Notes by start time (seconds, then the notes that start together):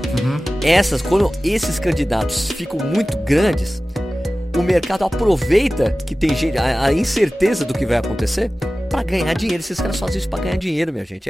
Already playing: D#3 F#3 B3 D#4 F#4
0.04 B1 C#5, snare
0.17 B4, snare, closed hi-hat
0.46 F#1 B3 D#4 F#4 B4 D#5, snare, closed hi-hat
0.62 muted nylon-string guitar stroke, snare
0.76 G#1 B4, kick, closed hi-hat, crash
1.04 B3 D#4 G#4 B4 D#5, closed hi-hat
1.20 F#1 C#5, kick
1.34 closed hi-hat
1.63 G#1 B3 D#4 G#4 B4 D#5, snare, closed hi-hat
1.78 C#5
1.92 G#1 B4, kick, closed hi-hat
2.21 B3 D#4 G#4 B4 D#5, kick, closed hi-hat
2.37 G#1
2.50 snare, closed hi-hat
2.66 C#5, muted nylon-string guitar stroke
2.79 B3 D#4 G#4 B4 D#5, closed hi-hat
2.95 D#5, snare
3.08 B1 C#5, kick, closed hi-hat
3.37 B3 D#4 F#4 B4 D#5, closed hi-hat
3.53 A#1 B4, kick
3.67 closed hi-hat
3.95 B1 B3 D#4 F#4 B4 D#5, kick, closed hi-hat
4.11 C#5
4.25 A#1 B4, closed hi-hat
4.54 B3 D#4 F#4 B4 D#5, closed hi-hat
4.70 B1, kick
4.83 snare, closed hi-hat
4.99 muted nylon-string guitar stroke
5.12 F#1 B3 D#4 F#4 B4 D#5, closed hi-hat
5.42 G#1 B4, kick, closed hi-hat
5.70 B3 D#4 G#4 B4 D#5, closed hi-hat
5.86 F#1 C#5, kick
6.00 closed hi-hat
6.28 G#1 B3 D#4 G#4 B4 D#5, snare, closed hi-hat
6.44 C#5
6.58 G#1 B4, kick, closed hi-hat
6.87 B3 D#4 G#4 A#4 B4 D#5, kick, closed hi-hat
7.03 G#1
7.16 snare, closed hi-hat
7.31 C#5, muted nylon-string guitar stroke
7.45 B3 D#4 G#4 B4 D#5, closed hi-hat
7.61 D#5, snare
7.75 B1 C#5, kick, closed hi-hat
8.03 B3 D#4 F#4 B4 D#5, closed hi-hat
8.19 A#1 B4, kick
8.33 closed hi-hat
8.61 B1 B3 D#4 F#4 B4 D#5, kick, closed hi-hat
8.77 C#5
8.91 A#1 B4, closed hi-hat
9.20 B3 D#4 F#4 B4 D#5, closed hi-hat
9.36 B1, kick, cross-stick
9.49 snare, closed hi-hat
9.64 muted nylon-string guitar stroke
9.78 F#1 B3 D#4 F#4 B4 C#5 D#5, closed hi-hat
9.94 snare
10.07 G#1 B4, kick, closed hi-hat
10.36 B3 D#4 G#4 B4 D#5, closed hi-hat
10.52 F#1 C#5, kick